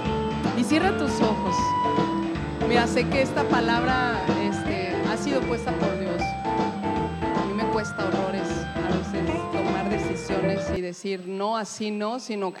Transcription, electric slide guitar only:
X:1
M:4/4
L:1/8
Q:"Swing" 1/4=156
K:Gmix
V:1 name="Electric slide guitar"
z8 | z8 | z8 | F G F G _B2 d2 |
g6 z2 | z8 | F G F G _B2 d2 |]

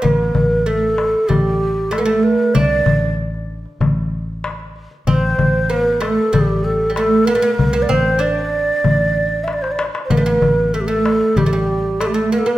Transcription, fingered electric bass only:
X:1
M:4/4
L:1/8
Q:1/4=95
K:none
V:1 name="Fingered electric bass" clef=bass
A,,, A,,,3 A,,,4 | C,, A,,,3 A,,,4 | A,,, A,,,3 A,,,4 | C,, A,,,3 A,,,4 |
A,,, A,,,3 A,,,4 |]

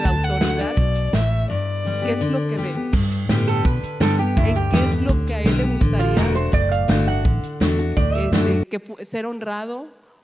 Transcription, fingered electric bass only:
X:1
M:4/4
L:1/8
Q:1/4=167
K:G
V:1 name="Fingered electric bass" clef=bass
D,,4 B,,,2 A,,,2 | z8 | G,,2 A,,2 B,, z G,,2 | D,,2 E,,2 D,,2 B,,,2 |
A,,,2 E,,,2 F,,,2 G,,,2 | A,,, z E,,2 D,,2 F,,2 |]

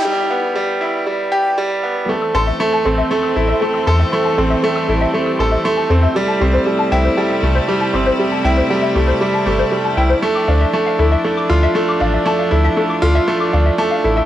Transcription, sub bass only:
X:1
M:4/4
L:1/8
Q:1/4=118
K:Am
V:1 name="Sub bass" clef=bass
z8 | z A,,, z A,,, z A,,, z E,, | z A,,, z A,,, z A,,, z E,, | z C,, z C,, z C,, z G,,, |
z C,, z C,, z G,,, z C,, | z D,, z D,, z D,, z A,,, | z D,, z D,, z D,, z A,,, |]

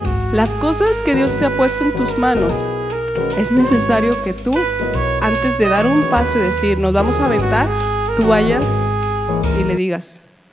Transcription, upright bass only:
X:1
M:3/4
L:1/8
Q:"Swing" 1/4=147
K:G#m
V:1 name="Upright bass" clef=bass
G,,,4- G,,, z | G,,,4- G,,, F,,, | B,,,6 | G,,,6 |
B,,,4- B,,, z | D,,4- D,, A,,, | G,,,6 | G,,,4- G,,, z |]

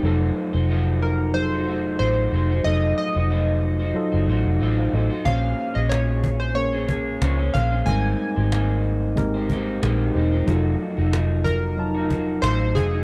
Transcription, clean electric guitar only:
X:1
M:4/4
L:1/16
Q:"Swing 16ths" 1/4=92
K:Fm
V:1 name="Clean electric guitar"
[F,=A,E_Gc]3 [EGc] [F,EGc]4- [F,EGc] [EGc] [A,EGc]2 [F,A,EGc]2 [A,EGc] [EGc] | [F,=A,E_Gc]3 [EGc] [F,A,EGc]3 [EGc]2 [EGc] [A,EGc]2 [F,A,EGc]2 [A,EGc] [EGc] | [B,,F,A,DAc]3 [A,DAc] [B,,F,A,DA]4- [B,,F,A,DA] [A,DAc] [A,DA]2 [B,,F,A,DAc] [A,DAc] [A,DAc] [A,DAc] | [A,B,Ec]3 [EGc] [A,B,Ec]4- [A,B,Ec] [EGc] [B,EGc]2 [A,B,EGc]2 [B,EGc] [EGc] |
[F,=A,E_G]3 [A,EG] [F,EG]4- [F,EG] [A,EG] [F,EG]2 [F,A,EG] [A,EG] [F,A,EG] [A,EG] |]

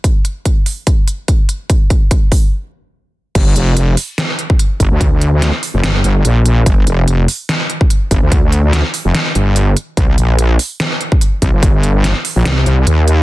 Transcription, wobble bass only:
X:1
M:4/4
L:1/16
Q:"Swing 16ths" 1/4=145
K:Gm
V:1 name="Wobble bass" clef=bass
z16 | z16 | G,,,2 F,,,4 z8 G,,, D,,- | D,,4- D,, z2 F,,, G,,,2 G,,,2 B,,,4 |
G,,,2 F,,,4 z8 G,,, D,,- | D,,4- D,, z2 F,,, z2 G,,,4 z2 | C,,2 B,,,4 z8 C,, G,,,- | G,,,4- G,,, z2 B,,, C,,2 C,,2 E,,4 |]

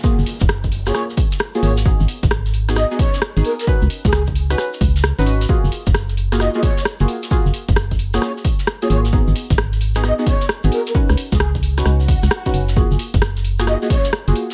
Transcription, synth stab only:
X:1
M:4/4
L:1/16
Q:"Swing 16ths" 1/4=132
K:F#
V:1 name="Synth stab"
[A,EFG] z6 [A,EFG]2 z4 [A,EFG] [A,EFG] z | [B,DFG]2 z4 z [B,DFG]2 [B,DFG] z3 [B,DFG]2 z | [CDFB] z6 [CDFB]2 z4 [CDFB] [CDFB] z | [A,EFG]2 z4 z [A,EFG]2 [A,EFG] z3 [A,EFG]2 z |
[A,EFG] z6 [A,EFG]2 z4 [A,EFG] [A,EFG] z | [B,DFG]2 z4 z [B,DFG]2 [B,DFG] z3 [B,DFG]2 z | [CDFB] z6 [CDFB]2 z4 [CDFB]2 z | [A,EFG]2 z4 z [A,EFG]2 [A,EFG] z3 [A,EFG]2 z |]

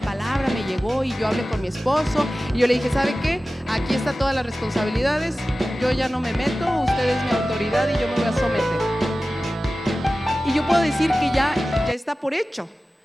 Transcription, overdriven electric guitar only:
X:1
M:4/4
L:1/8
Q:1/4=140
K:G
V:1 name="Overdriven electric guitar"
z [G,B,DG] [G,B,DG] z2 [G,B,DG] [G,B,DG] z | z [E,A,CE] [E,A,CE] z2 [E,A,CE] [E,A,CE] z | z [E,G,B,E] [E,G,B,E] z2 [E,G,B,E] [E,G,B,E] z | z [F,B,DF] [F,B,DF] z2 [F,B,DF] [F,B,DF] z |
z [G,B,DG] z [G,B,DG] z [G,B,DG] z [E,CEA] | z [E,CEA] z [E,CEA] z [E,CEA] z [E,G,EG] | z [E,G,EG] z [E,G,EG] z [E,G,EG] z [F,B,DF] |]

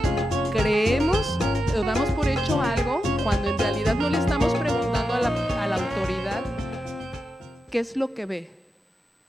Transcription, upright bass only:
X:1
M:4/4
L:1/16
Q:1/4=110
K:Bbm
V:1 name="Upright bass" clef=bass
F,,,6 F,,,3 F,, A,,,2 F,,,4 | F,,,6 F,,,3 F,, A,,,2 F,,4 | B,,,3 B,,,3 B,,,2 B,,,3 B,,,4 B,,, | F,,,3 F,,,3 F,,,2 F,,,3 F,,,4 F,,, |]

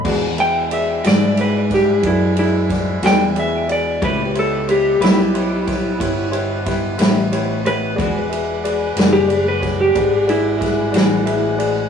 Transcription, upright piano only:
X:1
M:12/8
L:1/8
Q:3/8=61
K:Emix
V:1 name="Upright piano"
[FGBd] [FGBe] [FGBd] [FGBd] [FGBd] [FGBd] [FGBd] [FGBd] [FGBd] [FGBd] [FGBd] [FGBd] | [E=GBc] [EGBc] [EGBc] [EGBc] [EGBc] [EGBc] [EGBc] [EGBc] [EGBe] [EGBe] [EGBc] [EGBc] | [FGBd] [FGBe] [FGBd] [FGBd] [FGBd] [FGBc] [FGBd] [FGBd] [FGBe] [FGBd] [FGBe] [FGBd] |]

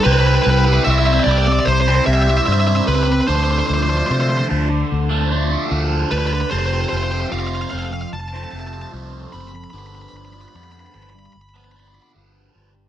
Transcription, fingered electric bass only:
X:1
M:4/4
L:1/8
Q:1/4=74
K:C
V:1 name="Fingered electric bass" clef=bass
C,, C,, C,, C,, C,, C,, G,, _D,, | D,, D,, C, D,, D,,2 D,, D,, | F,,, F,,, F,,, F,,, F,,, F,,, C,, ^F,,, | G,,, G,,, F,, G,,, G,,,2 G,,, G,,, |]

